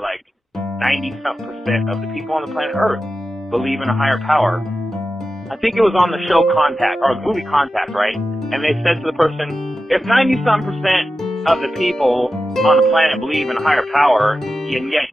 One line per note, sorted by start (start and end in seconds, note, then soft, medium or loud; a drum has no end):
0.55 1.10 G2 medium
0.84 1.64 D4 soft
1.11 muted steel-string acoustic guitar stroke medium
1.39 1.65 A#3 soft
1.66 2.18 A2 medium
1.93 2.70 E4 soft
2.20 muted steel-string acoustic guitar stroke soft
2.47 2.70 C4 soft
2.73 3.55 G2 medium
3.02 3.84 D4 soft
3.57 3.83 G2 soft
3.85 4.38 A2 medium
4.12 4.89 E4 soft
4.39 4.65 A#2 medium
4.65 4.92 A2 soft
4.92 5.44 G2 medium
5.20 6.00 D4 medium
5.46 muted steel-string acoustic guitar stroke medium
5.72 5.96 G3 soft
6.00 6.52 F3 medium
6.28 7.03 C5 medium
6.53 muted steel-string acoustic guitar stroke medium
6.80 7.02 F4 medium
7.05 7.59 G2 medium
7.34 8.11 G4 medium
7.60 muted steel-string acoustic guitar stroke medium
7.88 8.11 A#3 medium
8.14 8.67 A2 medium
8.42 10.61 D4 soft
8.67 8.95 A#2 medium
8.96 9.21 C3 soft
9.21 9.76 D3 medium
9.50 10.33 G4 medium
9.77 muted steel-string acoustic guitar stroke medium
10.04 10.29 G3 soft
10.33 10.89 D3 medium
10.62 11.19 F#4 soft
10.89 11.18 D#3 soft
11.19 11.47 F#3 soft
11.19 11.47 A4 medium
11.47 11.97 G2 medium
11.47 12.55 A#3 soft
11.47 12.55 D4 soft
11.47 12.55 G4 soft
11.47 11.75 A#4 medium
11.76 12.55 D5 medium
12.32 12.58 G2 medium
12.56 13.06 A2 medium
12.56 13.12 A3 soft
12.56 12.82 C5 loud
12.60 13.62 C4 soft
12.60 13.63 E4 soft
12.82 13.33 A4 medium
13.13 13.60 A3 medium
13.34 13.58 G4 medium
13.59 14.40 G4 medium
13.66 14.13 G2 medium
13.95 14.73 D4 soft
14.20 14.45 D3 medium
14.41 14.93 G4 medium
14.46 14.72 D#3 medium
14.72 14.93 F3 medium